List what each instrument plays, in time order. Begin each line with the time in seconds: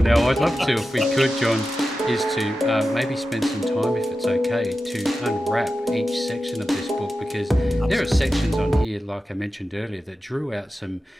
Already playing: 808-style bass C#2, string section C#3 G#3 B3 E4, kalimba B3 B4
0.06 cross-stick
0.16 snare, closed hi-hat
0.36 kalimba G#4 G#5, closed hi-hat
0.47 snare
0.57 closed hi-hat
0.77 open hi-hat
0.97 kalimba C#4 C#5, closed hi-hat, downlifter
1.18 closed hi-hat
1.38 closed hi-hat
1.45 closed hi-hat
1.52 closed hi-hat
1.59 closed hi-hat
1.64 closed hi-hat
1.65 closed hi-hat
1.69 closed hi-hat
1.72 closed hi-hat
1.74 closed hi-hat
1.79 snare, closed hi-hat
1.99 kalimba A4 A5, closed hi-hat
2.20 kalimba A4 A5, closed hi-hat
2.40 closed hi-hat
2.61 kalimba C#4 C#5, closed hi-hat
2.81 open hi-hat
3.02 closed hi-hat
3.22 closed hi-hat
3.32 closed hi-hat
3.42 snare, closed hi-hat
3.63 kalimba B3 B4, closed hi-hat
3.83 kalimba A4 A5, closed hi-hat
4.04 closed hi-hat
4.24 kalimba B3 B4, closed hi-hat
4.44 closed hi-hat
4.65 closed hi-hat
4.72 closed hi-hat
4.78 closed hi-hat
4.85 closed hi-hat
4.90 closed hi-hat
4.92 closed hi-hat
4.95 closed hi-hat
4.99 closed hi-hat
5.00 closed hi-hat
5.06 snare, closed hi-hat
5.26 kalimba G#4 G#5, closed hi-hat
5.46 kalimba G#4 G#5, closed hi-hat
5.67 closed hi-hat
5.87 kalimba B3 B4, closed hi-hat
6.08 open hi-hat
6.28 closed hi-hat
6.48 closed hi-hat
6.55 closed hi-hat
6.62 closed hi-hat
6.69 snare, closed hi-hat
6.89 kalimba G#4 G#5, closed hi-hat
7.10 closed hi-hat
7.30 closed hi-hat
7.50 808-style bass A1, kalimba B3 B4, kick, closed hi-hat
7.71 closed hi-hat
7.91 closed hi-hat
7.98 closed hi-hat
8.05 closed hi-hat
8.12 808-style bass A1, kick, closed hi-hat
8.17 closed hi-hat
8.19 closed hi-hat
8.22 closed hi-hat
8.25 closed hi-hat
8.27 closed hi-hat
8.32 snare, closed hi-hat
8.52 kalimba A4 A5, closed hi-hat
8.73 808-style bass A1, kalimba A4 A5, kick, closed hi-hat